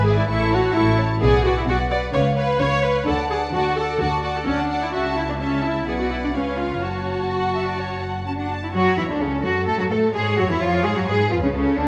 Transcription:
Already playing: double bass section G#1, cello section G#2
0.05 viola section G#4, violin section D5 E5 G#5
0.18 viola section E4
0.29 double bass section A1, cello section A2, viola section E4, violin section A4 E5 C#6
0.53 viola section F#4, violin section C#5 A5
0.75 double bass section A1, cello section A2, viola section E4, violin section A4 E5 C#6
0.98 violin section C#5 A5
1.21 double bass section B1, cello section B2, viola section G#4, violin section B4 D5 F#5
1.44 viola section F#4, violin section B4 D5 F#5
1.58 viola section E4
1.67 double bass section B1, cello section B2, viola section F#4, violin section B4 D5 F#5
1.90 violin section B4 D5 F#5, viola section D5
2.13 double bass section C#2, cello section C#3, violin section B4 C#5 F5, viola section C#5
2.36 violin section B4 C#5 F5, viola section B4
2.60 double bass section C#2, cello section C#3, violin section B4 C#5 F5, viola section C#5
2.84 viola section B4, violin section B4 C#5 F5
3.07 double bass section D2, cello section D3, viola section A4, violin section D5 F#5 A5
3.30 viola section G#4, violin section D5 F#5 A5
3.53 double bass section D2, cello section D3, viola section F#4, violin section D5 F#5 A5
3.77 viola section A4, violin section D5 F#5 A5
4.00 double bass section D2, cello section D3, viola section F#4, violin section D5 F#5 A5
4.24 viola section F#4, violin section D5 F#5 A5
4.36 viola section A4
4.46 double bass section D2, cello section D3, viola section C#4, violin section D5 F#5 A5
4.59 viola section D4
4.69 violin section D5 F#5 A5
4.83 viola section E4
4.93 double bass section C#2, cello section C#3, viola section F#4, violin section E5 A5
5.17 viola section E4
5.29 viola section D4
5.40 viola section C#4, violin section E5 A5
5.64 viola section E4
5.87 double bass section B1, cello section B2, viola section G#4, violin section B4 D5 F#5
6.00 viola section F#4
6.11 viola section E4
6.23 viola section D4
6.35 double bass section C#2, cello section C#3, viola section C#4, violin section B4 C#5 F5
6.59 viola section F4
6.82 double bass section F#1, cello section F#2, viola section F#4, violin section C#5 A5
7.31 violin section F#5
7.55 violin section E5
7.67 violin section D5
7.79 violin section C#5
8.02 violin section F#5
8.26 cello section C#4, violin section A5
8.39 cello section D4, violin section F#5
8.51 violin section A5
8.64 cello section E4
8.74 double bass section F#2, viola section F#3, violin section F#4 C#5, cello section F#4
8.97 double bass section E2, viola section E3, violin section E4, cello section E4
9.08 double bass section D2, viola section D3, violin section D4, cello section D4
9.20 double bass section C#2, viola section C#3, violin section C#4 A4, cello section C#4
9.43 double bass section F#2, viola section F#3, violin section F#4, cello section F#4
9.67 double bass section A2, viola section A3, violin section A4, cello section A4
9.78 double bass section F#2, viola section F#3, violin section F#4, cello section F#4
9.91 double bass section A2, viola section A3, cello section A4, violin section A4
10.13 double bass section G#2, viola section G#3, violin section G#4 C#5, cello section G#4
10.37 double bass section F#2, viola section F#3, violin section F#4, cello section F#4
10.50 double bass section E2, viola section E3, violin section E4, cello section E4
10.61 double bass section F2, viola section F3, cello section F4, violin section F4
10.84 double bass section G#2, viola section G#3, cello section G#4, violin section G#4
10.96 double bass section F#2, viola section F#3, violin section F#4, cello section F#4
11.07 double bass section G#2, viola section G#3, violin section G#4 B4, cello section G#4
11.31 double bass section F2, viola section F3, violin section F4, cello section F4
11.43 double bass section C#2, viola section C#3, violin section C#4, cello section C#4
11.54 double bass section C#2, viola section C#3, violin section C#4 A4, cello section C#4
11.77 double bass section D2, viola section D3, violin section D4, cello section D4

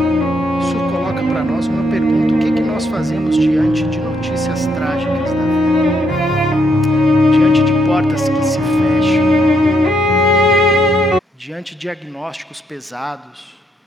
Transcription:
Already playing: harp A#1 A#3 C#4 F4, cello D#4
0.00 harp F2
0.20 harp A#3, cello C#4
0.41 harp F2
0.62 harp F4
0.84 harp F2
1.05 harp G#1, cello C4
1.27 harp D#2
1.47 cello A#3, harp A#3
1.69 harp D#2
1.91 harp D#4
2.12 harp D#2
2.33 harp C4
2.54 harp D#2
2.75 harp A#3
2.96 harp D#2
3.17 harp D#4
3.38 harp D#2
3.59 harp A#1
3.80 harp F2
4.01 harp A#3, cello C4
4.23 harp F2
4.44 harp C#4
4.66 harp F2
4.85 harp C4, cello C#4
5.07 harp F2
5.25 harp A#3, cello D#4
5.47 harp F2
5.67 harp C#4
5.87 harp F2
6.08 harp C#2, cello F4
6.30 harp G#2
6.51 harp G#3, cello D#4
6.71 harp G#2
6.92 harp C#4
7.12 harp G#2
7.33 harp C#4
7.54 harp G#2
7.75 harp G#3
7.96 harp G#2
8.16 cello C#4, harp C#4
8.37 harp G#2
8.55 harp B1, cello D#4
8.77 harp F#2
8.97 harp A3
9.18 harp F#2
9.41 harp C#4
9.64 harp F#2
9.87 harp C#4, cello G#4
10.09 harp F#2
10.30 harp A3
10.50 harp F#2
10.70 harp C#4
10.91 harp F#2
11.11 harp F#2, cello F#4

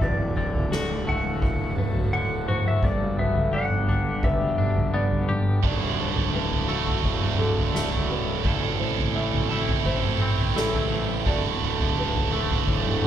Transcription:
Already playing: ambient pad A3
0.01 fingered electric bass D1, clean electric guitar D2, ambient pad D3 F#3 F#4 A4, felt piano B4, electric slide guitar D5, kick, floor tom
0.37 clean electric guitar D3, electric slide guitar D5, kick
0.54 floor tom
0.72 clean electric guitar F#4, felt piano A4, snare
1.07 clean electric guitar A3, electric slide guitar F#5, floor tom
1.42 clean electric guitar A2, kick, floor tom
1.77 clean electric guitar A3, felt piano B4, mid tom
1.95 floor tom
2.13 clean electric guitar D3, electric slide guitar F#5
2.48 clean electric guitar F#4, felt piano C5, mid tom
2.68 electric slide guitar E5
2.83 fingered electric bass G1, clean electric guitar G2, ambient pad B2 G3 G4, electric slide guitar D5, kick, floor tom
3.18 clean electric guitar B3, felt piano B4, electric slide guitar E5, floor tom
3.35 floor tom
3.53 clean electric guitar G4, felt piano D5, electric slide guitar F#5
3.71 mid tom
3.88 clean electric guitar D4, floor tom
4.23 clean electric guitar G3, felt piano B4, electric slide guitar E5, kick, floor tom
4.58 clean electric guitar D4, mid tom
4.76 floor tom, mid tom
4.94 clean electric guitar B3, felt piano D5, electric slide guitar D5
5.11 floor tom
5.28 clean electric guitar G4, mid tom
5.63 fingered electric bass D1, distorted electric guitar D2 A2 D3 A3 F#4, clean electric guitar D2, ambient pad F#4 A4 D5 A5, felt piano D5, kick, floor tom, crash
6.00 fingered electric bass D1
6.16 floor tom
6.34 clean electric guitar A2, felt piano B4
6.51 floor tom
6.68 distorted electric guitar D2 A2 D3 A3 F#4, clean electric guitar A3
6.86 floor tom
7.04 fingered electric bass D1, clean electric guitar A2, kick
7.22 mid tom
7.39 clean electric guitar D3, felt piano A4
7.57 floor tom
7.75 clean electric guitar A3, snare
7.92 floor tom
8.09 clean electric guitar A2, felt piano B4
8.43 fingered electric bass A1, distorted electric guitar A2 E3 A3 C4 E4 A4, clean electric guitar A2, ambient pad C4 E5 B5, kick, floor tom
8.79 fingered electric bass A1, felt piano C5
8.98 floor tom
9.15 clean electric guitar A3, felt piano E5
9.33 floor tom
9.49 distorted electric guitar A2 E3 A3 C4 E4 A4, clean electric guitar E4
9.68 floor tom
9.85 fingered electric bass A1, clean electric guitar A3, felt piano C5, kick
10.04 mid tom
10.22 clean electric guitar C4
10.39 floor tom
10.56 clean electric guitar E4, felt piano A4, snare
10.74 floor tom
10.92 clean electric guitar A3
11.25 fingered electric bass D1, distorted electric guitar D2 A2 D3 A3 F#4, clean electric guitar D2, ambient pad D5 F#5 D6, felt piano D5, kick, floor tom
11.62 fingered electric bass D1
11.80 floor tom
11.98 clean electric guitar A2, felt piano B4
12.15 floor tom
12.31 distorted electric guitar D2 A2 D3 A3 F#4, clean electric guitar A3
12.51 floor tom
12.68 fingered electric bass D1, clean electric guitar A2, kick
12.85 mid tom
13.03 clean electric guitar D3, felt piano A4

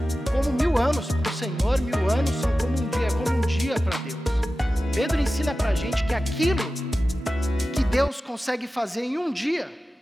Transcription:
Already playing: 808-style bass D#2, ambient pad D#3 A#3 G4, grand piano A#3 D#4 G4 A#4
0.10 shaker
0.26 808-style bass C#2, grand piano A#3 D#4 G4 A#4, steel pan C#5, kick, closed hi-hat, shaker
0.43 shaker
0.59 808-style bass D#2, steel pan D#5, kick, shaker
0.76 cross-stick, shaker
0.93 closed hi-hat, shaker
1.10 808-style bass D#2, shaker
1.26 cross-stick, clap, shaker
1.43 shaker
1.59 808-style bass C#2, kick, closed hi-hat, shaker
1.76 shaker
1.93 808-style bass D#2, grand piano A#3 D#4 G4 A#4, steel pan D#5, shaker
2.10 shaker
2.27 closed hi-hat, shaker
2.43 808-style bass D#2, grand piano A#3 D#4 G4 A#4, steel pan C#5, kick, shaker
2.60 cross-stick, shaker
2.77 shaker
2.93 808-style bass C#2, grand piano A#3 D#4 G4 A#4, steel pan B4, closed hi-hat, shaker
3.10 shaker
3.26 808-style bass D#2, steel pan A#4, shaker
3.43 cross-stick, shaker
3.60 closed hi-hat, shaker
3.76 808-style bass D#2, cross-stick, shaker
3.93 clap, shaker
4.10 shaker
4.26 808-style bass B1, grand piano A#3 D#4 G4 A#4, steel pan A#4, kick, closed hi-hat, shaker
4.43 cross-stick, shaker
4.59 808-style bass C#2, ambient pad C#3 B3 E4, grand piano C#4 E4 G#4 B4, steel pan F#5, kick, shaker
4.76 shaker
4.93 closed hi-hat, shaker
5.09 808-style bass C#2, grand piano C#4 E4 G#4 B4, steel pan E5, kick, shaker
5.26 cross-stick, shaker
5.43 shaker
5.59 808-style bass B1, grand piano C#4 E4 G#4 B4, steel pan D#5, kick, closed hi-hat, shaker
5.76 shaker
5.93 808-style bass C#2, steel pan E5, kick, shaker
6.09 cross-stick, shaker
6.26 closed hi-hat, shaker
6.43 808-style bass C#2, shaker
6.59 cross-stick, clap, shaker
6.76 shaker
6.93 808-style bass B1, kick, closed hi-hat, shaker
7.09 shaker
7.26 808-style bass C#2, ambient pad E3 F#4, grand piano C#4 E4 F#4 B4, steel pan E5, shaker
7.43 shaker
7.60 closed hi-hat, shaker
7.76 808-style bass C#2, grand piano C#4 E4 F#4 B4, steel pan D#5, kick, shaker
7.93 cross-stick, shaker

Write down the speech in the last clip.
como mil anos para o Senhor, mil anos são como um dia, é como um dia para Deus. Pedro ensina para a gente que aquilo que Deus consegue fazer em um dia,